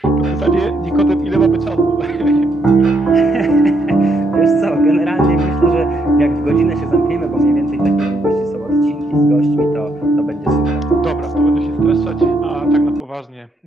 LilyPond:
\new Staff \with { instrumentName = "Upright piano" } { \time 6/8 \key d \minor \tempo 4. = 46 d,8 f'8 d'8 a,8 f'8 d'8 | c,8 e'8 d'8 g,8 e'8 d'8 | d,8 f'8 d'8 a,8 f'8 d'8 | g,8 a'8 d'8 d8 a'8 d'8 |
d,8 f'8 d'8 a,8 f'8 d'8 | }